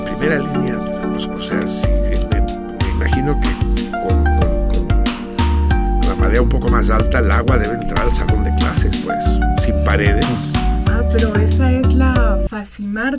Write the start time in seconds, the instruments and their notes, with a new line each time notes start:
Already playing: marimba F#3 A3 D4 F#4, ambient pad A4 D5 F#5 D6
0.22 marimba F#3 A3 D4 F#4
0.54 marimba F#3 A3 D4 F#4
1.03 marimba F#3 A3 D4 F#4
1.51 marimba F#3 A3 D4 F#4
1.83 sub bass G1, marimba G3 A#3 D4 F4, ambient pad G3 F4 A#4 G5, synth pluck D5, kick, closed hi-hat
2.16 closed hi-hat
2.32 sub bass A#1, marimba G3 A#3 D4 F4, synth pluck F5, kick
2.48 closed hi-hat
2.80 sub bass D2, marimba G3 A#3 D4 F4, synth pluck A#5, kick, snare, clap, closed hi-hat
3.12 sub bass G1, marimba G3 A#3 D4 F4, synth pluck G5, kick, closed hi-hat
3.45 snare, clap, closed hi-hat
3.61 sub bass A1, marimba G3 A#3 D4 F4, kick
3.77 snare, closed hi-hat
3.93 synth pluck F5
4.09 sub bass D2, marimba G3 A#3 D4 F4, closed hi-hat
4.26 synth pluck G5
4.41 sub bass G1, marimba G3 A#3 D4 F4, synth pluck D5, kick, closed hi-hat
4.74 closed hi-hat
4.90 sub bass G1, marimba G3 A#3 D4 F4, synth pluck F5, kick
5.06 snare, clap, closed hi-hat
5.38 sub bass D2, marimba G3 A#3 D4 F4, synth pluck A#5, snare, clap, closed hi-hat
5.70 sub bass G1, marimba G3 A#3 D4 F4, synth pluck G5, kick, closed hi-hat
6.03 snare, closed hi-hat
6.19 sub bass A1, marimba G3 A#3 D4 F4
6.35 closed hi-hat
6.67 sub bass G1, marimba G3 A#3 D4 F4, closed hi-hat
6.99 sub bass D2, ambient pad D3 D4 F#4, marimba F#3 A3 D4 F#4, synth pluck D5, kick, closed hi-hat
7.32 closed hi-hat
7.48 sub bass E2, marimba F#3 A3 D4 F#4, synth pluck F5, kick
7.64 closed hi-hat
7.96 sub bass A1, marimba F#3 A3 D4 F#4, synth pluck A5, kick, snare, clap, closed hi-hat
8.28 sub bass D2, marimba F#3 A3 D4 F#4, synth pluck F#5, kick, closed hi-hat
8.61 snare, clap, closed hi-hat
8.77 sub bass E2, marimba F#3 A3 D4 F#4, kick
8.93 snare, closed hi-hat
9.09 synth pluck F5
9.25 sub bass A1, marimba F#3 A3 D4 F#4, closed hi-hat
9.42 synth pluck F#5
9.57 sub bass D2, marimba F#3 A3 D4 F#4, synth pluck D5, kick, closed hi-hat
9.90 closed hi-hat
10.06 sub bass D2, marimba F#3 A3 D4 F#4, synth pluck F5, kick
10.22 snare, clap, closed hi-hat
10.54 sub bass A1, marimba F#3 A3 D4 F#4, synth pluck F#5, kick, snare, clap, closed hi-hat
10.86 sub bass D2, marimba F#3 A3 D4 F#4, synth pluck D5, kick, closed hi-hat
11.19 snare, closed hi-hat
11.35 sub bass E2, marimba F#3 A3 D4 F#4, cross-stick
11.51 closed hi-hat
11.83 sub bass D2, marimba F#3 A3 D4 F#4, closed hi-hat
12.15 sub bass G1, marimba G3 A#3 D4 F4, ambient pad G3 D4 A#4 F5, synth pluck D5, kick, closed hi-hat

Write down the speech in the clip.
primera línea. Pues, o sea, si, me imagino que con, con, con la marea un poco más alta, el agua debe entrar al salón de clases, pues, sin paredes. Ah, pero esa es la Facimar